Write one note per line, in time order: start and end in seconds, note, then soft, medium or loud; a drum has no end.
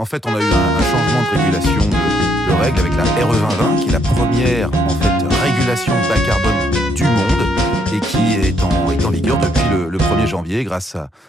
0.26 0.33 G#4 medium
0.40 0.83 A#4 loud
0.49 0.76 D#2 medium
0.49 0.66 F3 medium
0.49 0.70 F#3 medium
0.49 0.93 G#3 medium
0.49 0.70 A#3 medium
0.49 0.93 C#4 medium
0.49 0.70 C#4 medium
0.49 0.94 F4 medium
0.49 0.70 F4 medium
0.49 kick medium
0.49 closed hi-hat medium
0.49 shekere medium
0.67 closed hi-hat soft
0.79 0.97 F#3 medium
0.79 0.98 A#3 medium
0.79 0.98 C#4 medium
0.79 0.98 F4 medium
0.79 1.37 G#4 loud
0.79 muted clean electric guitar stroke medium
0.79 kick medium
0.79 snare medium
0.79 closed hi-hat soft
0.79 high conga medium
0.79 shekere medium
0.94 1.20 D#3 medium
0.94 snare soft
0.94 closed hi-hat soft
0.94 low conga medium
0.94 shekere soft
1.07 1.22 F#3 medium
1.07 snare soft
1.07 closed hi-hat medium
1.07 shekere medium
1.23 closed hi-hat soft
1.35 1.50 D#3 medium
1.35 1.51 F3 medium
1.35 1.70 G#3 medium
1.35 1.50 A#3 medium
1.35 1.71 C#4 medium
1.35 1.50 C#4 medium
1.35 1.50 F4 medium
1.35 1.71 F4 medium
1.35 1.50 F#4 medium
1.35 open hi-hat medium
1.35 high conga medium
1.35 low conga medium
1.35 shekere soft
1.51 1.68 A#3 soft
1.51 1.68 C#4 soft
1.51 1.67 F4 soft
1.51 muted fingered electric bass stroke soft
1.51 closed hi-hat soft
1.51 shekere medium
1.64 1.89 D#2 medium
1.64 1.79 C#3 medium
1.64 1.78 A#4 medium
1.64 kick medium
1.64 closed hi-hat medium
1.64 shekere medium
1.80 kick medium
1.80 shekere medium
1.91 2.07 D#3 medium
1.91 2.10 F#3 medium
1.91 2.11 A#3 medium
1.91 2.11 C#4 medium
1.91 2.11 F4 medium
1.91 2.53 G#4 loud
1.91 kick medium
1.91 closed hi-hat soft
1.91 high conga medium
2.06 2.49 A#1 medium
2.06 2.40 G#3 medium
2.06 2.41 C#4 medium
2.06 2.41 D#4 medium
2.06 snare soft
2.06 closed hi-hat soft
2.06 shekere soft
2.20 2.35 F3 medium
2.20 closed hi-hat medium
2.20 high conga medium
2.20 shekere medium
2.36 closed hi-hat soft
2.48 2.73 D#2 medium
2.48 2.64 F3 medium
2.48 2.66 F#3 medium
2.48 2.67 A#3 medium
2.48 2.67 C#4 medium
2.48 2.67 F4 medium
2.48 2.66 F#4 medium
2.48 closed hi-hat soft
2.48 low conga medium
2.48 shekere soft
2.63 3.74 D#4 medium
2.63 shekere medium
2.76 3.01 D#2 medium
2.76 2.92 F3 medium
2.76 3.19 G#3 medium
2.76 3.20 C#4 medium
2.76 3.19 F4 medium
2.76 kick medium
2.76 closed hi-hat medium
2.76 shekere medium
2.91 kick medium
2.91 closed hi-hat soft
3.04 3.20 D#3 medium
3.04 3.23 F#3 medium
3.04 3.23 A#3 medium
3.04 3.23 C#4 medium
3.04 3.23 F4 medium
3.04 kick medium
3.04 snare medium
3.04 closed hi-hat soft
3.04 high conga medium
3.04 shekere medium
3.20 3.45 D#3 medium
3.20 closed hi-hat soft
3.20 low conga medium
3.20 shekere soft
3.33 3.49 F#3 medium
3.33 snare soft
3.33 closed hi-hat medium
3.33 shekere medium
3.49 snare medium
3.59 3.75 D#3 medium
3.59 3.76 F3 medium
3.59 3.78 F#3 medium
3.59 3.96 G#3 loud
3.59 3.79 A#3 medium
3.59 3.95 C#4 medium
3.59 3.79 C#4 medium
3.59 3.96 F4 loud
3.59 3.79 F4 medium
3.59 open hi-hat medium
3.59 high conga medium
3.59 low conga medium
3.59 shekere soft
3.77 muted fingered electric bass stroke soft
3.77 closed hi-hat soft
3.77 shekere medium
3.88 4.14 D#2 medium
3.88 4.04 C#3 medium
3.88 kick medium
3.88 closed hi-hat medium
3.88 high conga medium
3.88 shekere medium
4.04 4.16 A#3 soft
4.04 4.16 C#4 soft
4.04 4.17 F4 soft
4.04 kick medium
4.04 closed hi-hat soft
4.04 shekere medium
4.17 4.32 D#3 medium
4.17 4.35 F#3 medium
4.17 4.35 A#3 medium
4.17 4.36 C#4 medium
4.17 4.36 F4 medium
4.17 kick medium
4.17 closed hi-hat soft
4.17 high conga medium
4.30 4.74 A#1 medium
4.30 4.65 G#3 medium
4.30 4.65 C#4 medium
4.30 4.66 F4 loud
4.30 shekere soft
4.34 snare soft
4.34 closed hi-hat soft
4.45 4.60 F3 medium
4.45 closed hi-hat medium
4.45 high conga medium
4.45 shekere medium
4.63 closed hi-hat soft
4.73 4.98 D#2 medium
4.73 4.88 F3 medium
4.73 4.92 F#3 medium
4.73 4.92 A#3 medium
4.73 4.92 C#4 medium
4.73 4.92 F4 medium
4.73 closed hi-hat soft
4.73 low conga medium
4.73 shekere soft
4.89 shekere medium
4.99 5.27 F#2 medium
4.99 5.19 F3 medium
4.99 5.16 F3 medium
4.99 5.43 G#3 medium
4.99 5.20 A#3 medium
4.99 5.44 C#4 medium
4.99 5.20 C#4 medium
4.99 5.43 F4 medium
4.99 5.20 F4 medium
4.99 kick medium
4.99 shekere medium
5.04 5.17 F4 medium
5.04 closed hi-hat medium
5.19 closed hi-hat soft
5.29 5.45 D#3 medium
5.29 5.48 F3 medium
5.29 5.48 A#3 medium
5.29 5.48 C#4 medium
5.29 5.49 F4 medium
5.29 5.84 F#4 loud
5.29 kick medium
5.29 snare medium
5.29 closed hi-hat soft
5.29 high conga medium
5.29 shekere medium
5.46 5.70 F#3 medium
5.46 closed hi-hat soft
5.46 shekere soft
5.59 5.74 F#3 medium
5.59 snare soft
5.59 closed hi-hat medium
5.59 shekere medium
5.76 closed hi-hat soft
5.86 6.04 F3 medium
5.86 6.02 F3 medium
5.86 6.01 F#3 medium
5.86 6.21 G#3 medium
5.86 6.05 A#3 medium
5.86 6.22 C#4 medium
5.86 6.05 C#4 medium
5.86 6.05 F4 medium
5.86 6.22 F4 medium
5.86 open hi-hat medium
5.86 high conga medium
5.86 low conga medium
5.86 shekere soft
5.91 6.70 C#5 loud
6.03 muted fingered electric bass stroke soft
6.03 closed hi-hat soft
6.03 shekere medium
6.16 6.40 F#2 medium
6.16 6.30 C#3 medium
6.16 kick medium
6.16 closed hi-hat medium
6.16 shekere medium
6.31 kick medium
6.31 shekere medium
6.43 6.59 D#3 medium
6.43 6.61 F3 medium
6.43 6.62 C#4 medium
6.43 6.62 F4 medium
6.43 muted clean electric guitar stroke medium
6.43 kick medium
6.43 snare soft
6.43 closed hi-hat soft
6.43 high conga medium
6.59 7.01 C#2 medium
6.59 6.93 G#3 medium
6.59 6.93 C#4 medium
6.59 6.93 F4 medium
6.59 closed hi-hat soft
6.59 shekere soft
6.72 6.87 F3 medium
6.72 6.87 B4 medium
6.72 snare soft
6.72 closed hi-hat medium
6.72 high conga medium
6.72 shekere medium
6.89 closed hi-hat soft
7.00 7.25 F#2 medium
7.00 7.18 F3 medium
7.00 7.16 F3 medium
7.00 7.18 A#3 medium
7.00 7.19 F4 medium
7.00 8.12 A#4 medium
7.00 muted clean electric guitar stroke medium
7.00 closed hi-hat medium
7.00 low conga medium
7.00 shekere soft
7.16 snare soft
7.16 high conga medium
7.16 shekere medium
7.29 7.54 F#2 medium
7.29 7.71 G#3 medium
7.29 7.71 C#4 medium
7.29 7.72 F4 medium
7.29 muted clean electric guitar stroke medium
7.29 kick medium
7.29 closed hi-hat medium
7.29 shekere medium
7.45 kick soft
7.45 closed hi-hat soft
7.56 7.72 D#3 medium
7.56 7.75 F3 medium
7.56 7.75 A#3 soft
7.56 7.75 C#4 medium
7.56 7.75 F4 medium
7.56 kick medium
7.56 snare medium
7.56 closed hi-hat soft
7.56 high conga medium
7.56 shekere medium
7.73 7.97 F#3 medium
7.73 snare soft
7.73 closed hi-hat soft
7.73 high conga medium
7.73 low conga medium
7.73 shekere soft
7.86 8.01 F#3 medium
7.86 closed hi-hat medium
7.86 shekere medium
8.02 snare medium
8.13 8.32 F3 medium
8.13 8.29 F3 medium
8.13 8.28 F#3 medium
8.13 8.49 G#3 medium
8.13 8.32 A#3 medium
8.13 8.49 C#4 medium
8.13 8.32 C#4 medium
8.13 8.49 D#4 loud
8.13 8.32 F4 medium
8.13 open hi-hat medium
8.13 high conga medium
8.13 low conga medium
8.13 shekere soft
8.29 muted fingered electric bass stroke soft
8.29 closed hi-hat soft
8.29 shekere medium
8.43 8.67 F#2 medium
8.43 8.57 C#3 medium
8.43 kick medium
8.43 closed hi-hat medium
8.43 shekere medium
8.58 8.69 A#3 soft
8.58 8.70 C#4 soft
8.58 8.70 F4 soft
8.58 kick medium
8.58 closed hi-hat soft
8.58 shekere medium
8.70 8.85 D#3 medium
8.70 8.89 F3 medium
8.70 8.89 A#3 medium
8.70 8.89 C#4 medium
8.70 8.89 F4 medium
8.70 kick medium
8.70 snare soft
8.70 closed hi-hat soft
8.70 high conga medium
8.86 8.99 C#2 medium
8.86 9.20 G#3 medium
8.86 9.21 C#4 medium
8.86 9.21 G#4 medium
8.86 snare soft
8.86 closed hi-hat soft
8.86 shekere soft
8.99 9.25 F2 medium
8.99 9.14 F3 medium
8.99 snare soft
8.99 closed hi-hat medium
8.99 high conga medium
8.99 shekere medium
9.14 closed hi-hat soft
9.14 high conga medium
9.24 9.45 F3 medium
9.24 9.42 F3 medium
9.24 9.45 A#3 medium
9.24 closed hi-hat soft
9.24 high conga loud
9.28 9.54 D#2 medium
9.28 9.46 C#4 medium
9.28 9.46 F4 medium
9.28 shekere soft
9.33 low conga medium
9.43 low conga medium
9.43 shekere medium
9.54 9.73 D#2 medium
9.54 9.73 F#3 medium
9.54 9.73 G#3 medium
9.54 9.73 A#3 medium
9.54 9.74 C#4 medium
9.54 9.73 C#4 medium
9.54 9.74 F4 medium
9.54 9.73 F4 medium
9.54 muted clean electric guitar stroke medium
9.54 kick medium
9.54 snare medium
9.54 low conga loud
9.54 shekere medium
9.58 9.74 D#5 medium
9.98 10.26 D#2 medium
9.98 10.21 F#3 medium
9.98 10.27 G#3 medium
9.98 10.22 A#3 medium
9.98 10.22 C#4 medium
9.98 10.27 C#4 medium
9.98 10.27 F4 medium
9.98 10.23 F4 medium
9.98 10.26 D#5 medium
9.98 muted clean electric guitar stroke medium
9.98 kick medium
9.98 crash medium
9.98 low conga medium
9.98 shekere loud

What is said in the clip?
En fait, on a eu un, changement de régulation de, de, règles avec la RE 2020, qui est la première en fait régulation bas carbone du monde et qui est en, est en vigueur depuis le, le 1er janvier grâce à,